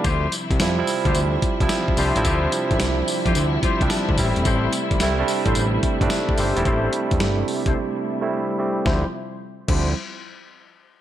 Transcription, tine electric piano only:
X:1
M:4/4
L:1/16
Q:"Swing 16ths" 1/4=109
K:Dm
V:1 name="Tine electric piano"
z4 [F,G,CE] [F,G,CE]4- [F,G,CE] z [F,G,CE]2 z [F,G,CD] [F,G,CE]- | [F,G,CE]4- [F,G,CE] z6 [F,G,CD]2 z [G,A,CE]2- | [G,A,CE]3 z [G,A,CE] [G,A,CD]4- [G,A,CD] z [G,A,CD]2 z [G,A,CG] [G,A,CE]- | [G,A,CE]4- [G,A,CE] z6 [G,A,CE]2 z [G,A,CG]2 |
[F,G,CE] z4 z [F,G,CE]2 z8 |]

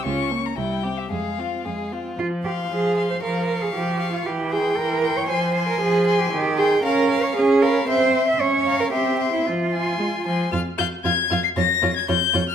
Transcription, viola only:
X:1
M:2/4
L:1/8
Q:1/4=115
K:Fm
V:1 name="Viola"
D B, G, C | A, C A, C | F,2 F,2 | F,2 F,2 |
=E,2 E,2 | F,2 F,2 | E,2 D2 | D2 C2 |
D2 C2 | F,2 A, F, | F F F F | F F F F |]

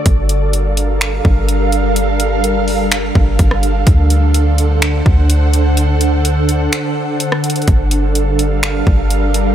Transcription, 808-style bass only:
X:1
M:4/4
L:1/8
Q:1/4=126
K:Gm
V:1 name="808-style bass" clef=bass
G,,,4- G,,, G,,,3- | G,,,4- G,,, G,,, G,,,2 | D,,4- D,, D,,3- | D,,4 z4 |
G,,,4- G,,, G,,,3 |]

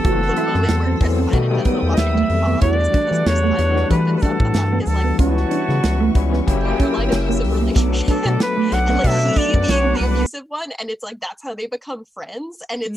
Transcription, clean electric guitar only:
X:1
M:4/4
L:1/16
Q:"Swing 16ths" 1/4=93
K:Bm
V:1 name="Clean electric guitar"
F z E z2 =C z C z2 B, z2 A, z B, | E z D z2 A, z B, z2 D z2 B, z B, | C z D z2 A, z B, z2 C z2 ^A, z A, | B, z D z2 A, z B, z2 D z2 B, z B, |]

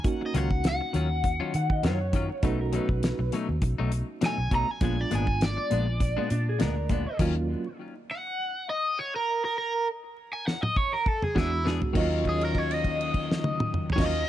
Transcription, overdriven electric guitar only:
X:1
M:4/4
L:1/16
Q:"Swing 16ths" 1/4=101
K:Ebm
V:1 name="Overdriven electric guitar"
g e g2 g12 | z12 a2 b a | a =d a2 d12 | z6 g4 e2 d B2 B |
B2 z3 a g e d B =A _A =E2 z2 | z2 A B d e8 d e2 |]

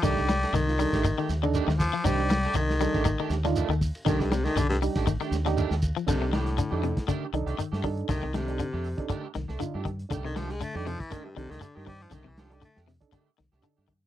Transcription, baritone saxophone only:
X:1
M:4/4
L:1/16
Q:"Swing 16ths" 1/4=119
K:Cdor
V:1 name="Baritone saxophone" clef=bass
G,4 E,6 z4 F,2 | G,4 E,6 z6 | E, G,, C, E, D, G,, z8 z2 | C,2 A,,6 z8 |
E,2 C,6 z8 | z E, F, _A, =A, G, F, =E, _E, G,, C, E, D, E, G, F, | E, =E, F, G, A,2 z8 z2 |]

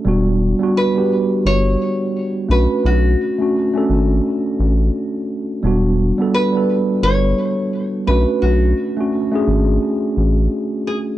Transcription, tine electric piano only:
X:1
M:4/4
L:1/16
Q:"Swing 16ths" 1/4=86
K:Edor
V:1 name="Tine electric piano"
[G,B,DF]2 z [G,B,DF] z [G,B,DG]4- [G,B,DG] z4 [A,CDF]2- | [A,CDF]2 z [A,CDF] z [A,CDA]4- [A,CDA] z6 | [G,B,DF]2 z [G,B,DA] z [G,B,DA]4- [G,B,DA] z4 [A,CDF]2- | [A,CDF]2 z [A,CDF] z [A,CD^G]4- [A,CDG] z6 |]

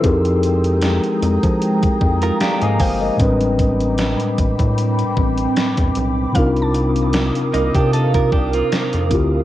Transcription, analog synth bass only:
X:1
M:4/4
L:1/16
Q:"Swing 16ths" 1/4=76
K:C
V:1 name="Analog synth bass" clef=bass
F,,4- F,, z F,, F,3 F,,2 z _A,, G,,,2 | A,,,4- A,,, z A,,, A,,3 A,,,2 z E,, B,,,2 | C,,4- C,, z C,, C,3 C,,2 z F,, D,,2 |]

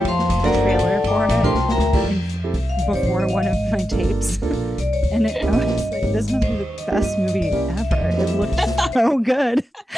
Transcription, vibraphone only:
X:1
M:4/4
L:1/16
Q:"Swing" 1/4=241
K:F
V:1 name="Vibraphone"
[cfac']6 [Bd_gb]4 [Ad^fa]6 | [dgbd']6 [cgac']4 [Begb]4- [Begb] z | z8 e2 f2 d2 _d2 | c2 _e2 f2 e6 z4 |
z12 d2 _d2- | _d4 _e4 e6 d2 | z4 _e2 c6 e4 | _e6 d2 z4 =e2 _e2- |
_e4 =e4 e6 z2 |]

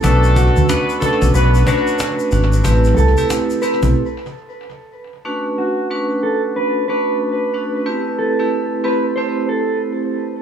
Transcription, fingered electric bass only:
X:1
M:4/4
L:1/16
Q:"Swing 16ths" 1/4=92
K:Bphr
V:1 name="Fingered electric bass" clef=bass
B,,,3 D,, z3 B,,, B,,,2 z4 ^G,,,2 | A,,,2 C,, z4 B,,, z8 | z16 | z16 |]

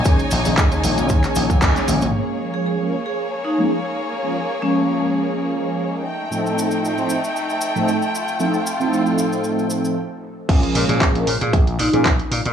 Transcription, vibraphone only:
X:1
M:4/4
L:1/16
Q:"Swing 16ths" 1/4=115
K:Bbdor
V:1 name="Vibraphone"
z16 | z3 A A z2 A z2 E z4 z | z3 D3 z8 z2 | z16 |
z16 | z3 A A z2 A z2 E z4 z |]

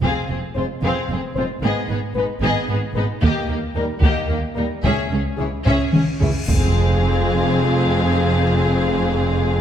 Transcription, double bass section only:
X:1
M:6/8
L:1/8
Q:3/8=75
K:Fm
V:1 name="Double bass section" clef=bass
F,,, F,,, F,,, F,,, F,,, F,,, | A,,, A,,, A,,, A,,, A,,, A,,, | E,, E,, E,, E,, E,, E,, | D,, D,, D,, D,, D,, D,, |
F,,,6- | F,,,6 |]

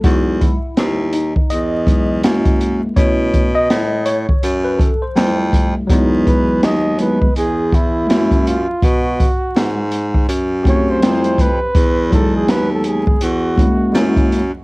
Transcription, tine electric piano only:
X:1
M:4/4
L:1/16
Q:"Swing 16ths" 1/4=82
K:E
V:1 name="Tine electric piano"
F2 E4 D2 d6 z2 | c3 d3 c3 B A =c2 z3 | [F,=G,^G,B,D]6 [F,G,B,E]2 z4 [G,^A,CE]2 z2 | z8 z2 [A,=CE=G]2 [=G,A,CE]2 z2 |
z2 [F,G,B,D]6 z2 [=G,^G,^A,CE]2 [G,A,CE]2 z2 |]
V:2 name="Tine electric piano"
[F,G,D]2 z8 [F,G,D]2 [G,^A,E]4 | [A,CE]2 z8 z2 [=G,A,E]4 | z16 | z16 |
z16 |]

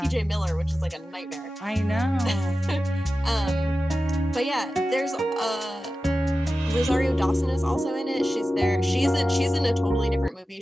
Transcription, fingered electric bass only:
X:1
M:4/4
L:1/8
Q:1/4=70
K:Ebm
V:1 name="Fingered electric bass" clef=bass
E,,2 z2 G,,3 D,, | E,,2 z4 E,,2 | E,,2 z2 G,,3 D,, |]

